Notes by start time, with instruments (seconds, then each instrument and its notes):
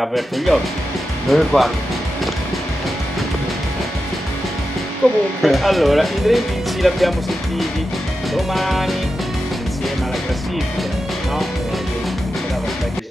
0.15 snare
0.32 snare
0.46 picked electric bass B0, distorted electric guitar B1 F#2 B2, kick, open hi-hat
0.61 distorted electric guitar B1 F#2 B2, snare
0.77 picked electric bass B0, distorted electric guitar B1 F#2 B2, kick, open hi-hat
0.92 picked electric bass B0, distorted electric guitar B1 F#2 B2, snare
1.08 picked electric bass F#1, distorted electric guitar B1 F#2 B2, kick, open hi-hat
1.24 distorted electric guitar B1 F#2 B2, snare
1.40 picked electric bass B0, distorted electric guitar B1 F#2 B2, kick, open hi-hat
1.57 picked electric bass B0, distorted electric guitar B1 F#2 B2, snare
1.73 picked electric bass B0, distorted electric guitar B1 F#2 B2, kick, open hi-hat
1.89 picked electric bass B0, distorted electric guitar B1 F#2 B2, snare
2.05 picked electric bass B0, distorted electric guitar B1 F#2 B2, kick, open hi-hat
2.21 picked electric bass B0, distorted electric guitar B1 F#2 B2, snare
2.36 picked electric bass B0, distorted electric guitar B1 F#2 B2, kick, open hi-hat
2.53 picked electric bass B0, distorted electric guitar B1 F#2 B2, snare
2.67 picked electric bass B0, distorted electric guitar B1 F#2 B2, kick, open hi-hat
2.84 picked electric bass F#1, distorted electric guitar F#2 C#3 F#3, snare
2.99 picked electric bass F#1, distorted electric guitar F#2 C#3 F#3, kick, open hi-hat
3.16 distorted electric guitar F#2 C#3 F#3, snare
3.30 picked electric bass F#1, distorted electric guitar F#2 C#3 F#3, kick, open hi-hat
3.47 picked electric bass F#1, distorted electric guitar F#2 C#3 F#3, snare
3.63 picked electric bass C#1, distorted electric guitar F#2 C#3 F#3, kick, open hi-hat
3.79 distorted electric guitar F#2 C#3 F#3, snare
3.95 picked electric bass F#1, distorted electric guitar F#2 C#3 F#3, kick, open hi-hat
4.10 picked electric bass F#1, distorted electric guitar F#2 C#3 F#3, snare
4.27 picked electric bass F#1, distorted electric guitar F#2 C#3 F#3, kick, open hi-hat
4.42 picked electric bass F#1, distorted electric guitar F#2 C#3 F#3, snare
4.58 picked electric bass F#1, distorted electric guitar F#2 C#3 F#3, kick, open hi-hat
4.74 picked electric bass F#1, distorted electric guitar F#2 C#3 F#3, snare
4.89 distorted electric guitar F#2 C#3 F#3
5.05 distorted electric guitar F#2 C#3 F#3
5.20 distorted electric guitar F#2 C#3 F#3
5.36 distorted electric guitar F#2 C#3 F#3
5.52 picked electric bass B0, distorted electric guitar B1 F#2 B2, lead electric guitar D#5, kick, crash
5.68 picked electric bass B0, distorted electric guitar B1 F#2, snare
5.85 picked electric bass E1, distorted electric guitar B1 F#2, lead electric guitar C#5, kick, open hi-hat
5.99 picked electric bass B0, distorted electric guitar B1 F#2 B2
6.03 snare
6.17 picked electric bass B0, distorted electric guitar B1 F#2, lead electric guitar B4, kick, open hi-hat
6.31 picked electric bass B0, distorted electric guitar B1 F#2, lead electric guitar B4, snare
6.36 distorted electric guitar B2
6.48 picked electric bass B0, distorted electric guitar B1 F#2, kick, open hi-hat
6.63 picked electric bass D#1, distorted electric guitar B1 F#2, lead electric guitar F#4, snare
6.80 picked electric bass B0, distorted electric guitar B1 F#2 B2, kick, open hi-hat
6.95 picked electric bass B0, distorted electric guitar B1 F#2, snare
7.12 picked electric bass B0, distorted electric guitar B1 F#2, kick, open hi-hat
7.27 picked electric bass B0, distorted electric guitar B1 F#2 B2, snare
7.44 picked electric bass B1, distorted electric guitar B1 F#2, kick, open hi-hat
7.60 picked electric bass B0, distorted electric guitar B1 F#2 B2, snare
7.75 picked electric bass G#1, distorted electric guitar B1 F#2, kick, open hi-hat
7.90 picked electric bass F#1, distorted electric guitar F#2 C#3 F#3, snare
8.06 picked electric bass F#1, distorted electric guitar F#2 C#3 F#3, lead electric guitar D#5, kick, open hi-hat
8.23 picked electric bass F#1, distorted electric guitar F#2 C#3, snare
8.39 picked electric bass B1, distorted electric guitar F#2 C#3, lead electric guitar C#5, kick, open hi-hat
8.55 picked electric bass F#1, distorted electric guitar F#2 C#3 F#3, snare
8.71 picked electric bass F#1, distorted electric guitar F#2 C#3, lead electric guitar A#4, kick, open hi-hat
8.86 picked electric bass F#1, distorted electric guitar F#2 C#3 F#3, lead electric guitar A#4, snare
9.02 picked electric bass F#1, distorted electric guitar F#2 C#3, kick, open hi-hat
9.18 picked electric bass A#1, distorted electric guitar F#2 C#3, lead electric guitar F#4, snare
9.33 picked electric bass F#1, distorted electric guitar F#2 C#3 F#3, kick, open hi-hat
9.49 picked electric bass F#1, distorted electric guitar F#2 C#3, snare
9.66 picked electric bass F#1, distorted electric guitar F#2 C#3, kick, open hi-hat
9.81 picked electric bass F#1, distorted electric guitar F#2 C#3 F#3, snare
9.98 picked electric bass F#2, distorted electric guitar F#2 C#3, kick, open hi-hat
10.12 picked electric bass F#1, distorted electric guitar F#2 C#3 F#3, snare
10.28 picked electric bass E1, distorted electric guitar F#2 C#3, kick, snare
10.44 picked electric bass B1, distorted electric guitar F#2 C#3, floor tom
10.60 picked electric bass B0, distorted electric guitar B1 F#2 B2, lead electric guitar D#5, kick, open hi-hat
10.75 picked electric bass B0, distorted electric guitar B1 F#2, snare
10.91 picked electric bass E1, distorted electric guitar B1 F#2, lead electric guitar C#5, kick, open hi-hat
11.07 picked electric bass B0, distorted electric guitar B1 F#2 B2, snare
11.21 picked electric bass B0, distorted electric guitar B1 F#2, lead electric guitar B4, kick, open hi-hat
11.37 picked electric bass B0, distorted electric guitar B1 F#2 B2, lead electric guitar B4, snare
11.55 picked electric bass B0, distorted electric guitar B1 F#2, kick, open hi-hat
11.69 picked electric bass D#1, distorted electric guitar B1 F#2, lead electric guitar F#4
11.73 snare
11.87 picked electric bass B0, distorted electric guitar B1 F#2 B2, kick, open hi-hat
12.01 picked electric bass B0, distorted electric guitar B1 F#2, snare
12.18 picked electric bass B0, distorted electric guitar B1 F#2, kick, open hi-hat
12.33 picked electric bass B0, distorted electric guitar B1 F#2 B2, snare
12.48 distorted electric guitar B1 F#2, picked electric bass B1, kick, open hi-hat
12.64 picked electric bass B0, distorted electric guitar B1 F#2 B2, snare
12.79 picked electric bass G#1, distorted electric guitar B1 F#2, kick, open hi-hat
12.95 distorted electric guitar F#2 C#3 F#3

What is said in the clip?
aperto gli occhi? Eh, guarda, tantissimo. Eh, quindi, eh. Comunque, allora, i tre indizi li abbiamo sentiti domani insieme alla classifica, no? Eh, che comincerà ad apparire